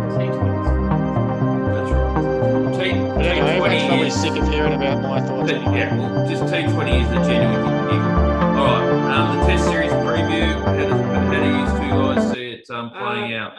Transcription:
0.00 0.15 A#2 medium
0.00 6.17 G3 medium
0.00 7.41 C4 medium
0.00 2.89 D#4 medium
0.00 2.76 C5 medium
0.00 12.34 G5 medium
0.16 0.35 C3 medium
0.23 6.17 G5 medium
0.41 0.65 G2 medium
0.66 0.90 C2 medium
0.91 1.10 D#3 medium
1.16 1.40 A#2 medium
1.41 1.60 C3 medium
1.67 1.90 G2 medium
1.91 2.15 C2 medium
2.16 2.35 D#3 loud
2.42 2.65 A#2 medium
2.61 6.16 A#4 medium
2.66 2.85 C3 medium
2.74 12.17 D4 medium
2.92 3.15 G2 medium
3.16 3.40 C2 loud
3.41 3.60 D#3 loud
3.66 3.90 A#2 medium
3.92 4.10 C3 medium
4.16 4.40 G2 medium
4.41 4.65 C2 loud
4.66 4.85 D#3 medium
4.91 5.15 A#2 medium
5.16 5.35 C3 medium
5.41 5.65 D#3 medium
5.66 5.78 G2 medium
5.91 6.15 A#2 medium
6.16 6.40 C3 medium
6.16 10.17 F3 medium
6.41 6.60 D3 medium
6.41 10.16 A3 medium
6.41 12.17 D5 medium
6.66 6.90 A2 medium
6.92 7.15 D2 loud
7.16 7.35 F3 loud
7.41 7.65 C3 medium
7.66 7.85 D3 medium
7.72 10.93 A4 medium
7.91 8.15 A2 medium
8.17 8.40 D2 loud
8.41 8.60 F3 loud
8.66 8.90 C3 medium
8.92 9.10 D3 medium
9.17 9.40 A2 medium
9.42 9.65 D2 loud
9.67 9.85 F3 loud
9.92 10.15 C3 medium
10.16 10.35 G2 medium
10.16 12.17 G3 medium
10.42 10.65 D2 medium
10.42 12.16 B3 medium
10.67 10.90 G2 loud
10.91 11.10 B2 loud
11.06 12.16 B4 medium
11.16 11.40 F2 medium
11.42 11.60 G2 medium
11.67 11.90 D2 medium
11.92 12.15 G2 loud
12.16 12.34 F3 medium
12.16 12.34 A3 loud

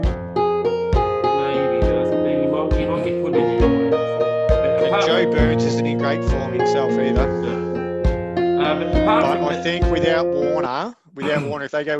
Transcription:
0.03 1.81 F2 medium
0.03 kick medium
0.36 0.64 G#4 medium
0.65 0.94 A#4 medium
0.93 2.70 F3 medium
0.93 1.22 G#4 medium
0.93 kick medium
1.24 3.04 G#4 medium
1.54 3.58 C4 soft
1.82 3.61 F2 medium
1.82 2.10 D#4 soft
1.82 kick medium
2.12 3.04 D#4 soft
2.71 3.61 F3 medium
2.71 kick medium
3.04 3.32 F4 medium
3.04 3.33 A#4 medium
3.33 3.62 F4 medium
3.33 3.61 A#4 medium
3.60 5.38 A#2 medium
3.60 3.91 C#4 medium
3.60 3.90 A#4 medium
3.60 kick medium
3.91 4.18 A#4 medium
3.91 4.19 D#5 medium
4.20 4.49 A#4 medium
4.20 4.49 D#5 medium
4.49 6.29 F3 medium
4.49 4.80 A#4 medium
4.49 5.39 D#5 medium
4.49 kick medium
4.81 6.58 A#4 medium
5.09 5.38 A#3 soft
5.38 7.13 A#2 medium
5.38 5.67 A#3 soft
5.38 kick medium
5.68 6.87 A#3 soft
6.00 7.14 C#5 soft
6.27 8.04 F3 medium
6.27 kick medium
6.59 8.36 G#4 medium
6.89 7.18 A#3 soft
7.16 8.94 F2 medium
7.16 kick medium
7.47 7.75 C4 soft
7.75 10.41 C4 soft
8.04 9.81 F3 medium
8.04 kick medium
8.37 8.64 F4 medium
8.64 8.94 D#4 medium
8.93 10.66 F2 medium
8.93 9.24 D#4 medium
8.93 kick medium
9.24 10.66 F4 loud
9.82 10.66 F3 medium
9.82 kick medium
10.42 10.66 C4 soft

